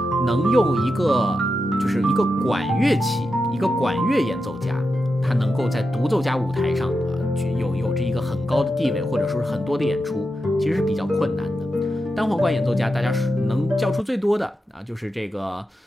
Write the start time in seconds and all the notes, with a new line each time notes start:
Already playing: F2 A3 C4 F4 G4 C5 D6
0.10 C3 C6
0.43 C4 D6
0.74 G2 G3 D4 A#4 E6
1.06 A#3 D6
1.39 G3 F6
1.72 A#3 E6
2.03 D3 D6
2.37 A#3
2.62 A5
2.67 A#2 F3 C4 A#4 G5
3.00 C4 A5
3.33 A#3 A#5
3.64 C4 A#5
3.97 F3 C6
4.29 C4
4.61 C3
4.93 C5
5.26 C3 D5
5.43 E5
5.59 E4 F5
5.76 G5
5.93 C4 G5
6.24 E4 A5
6.56 F2 G4
6.89 C3 A4
7.21 A3 C5
7.55 C4
7.85 F4 C5
8.21 C4
8.52 D3 D5
8.84 A3 C5
9.16 F4 D5
9.49 A3
9.80 D3 A4
10.10 A3
10.43 G2 G4
10.75 D3 A4
11.08 A#3 A#4
11.40 D4
11.73 A#3 A#4
12.05 D4
12.38 C3 D5
12.72 G3
13.03 E4 C5
13.37 G4
13.69 E4 D5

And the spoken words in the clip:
能用一个就是一个管乐器，一个管乐演奏家，他能够在独奏家舞台上啊，具有有着一个很高的地位，或者说是很多的演出，其实是比较困难的。单簧管演奏家，大家能叫出最多的啊，就是这个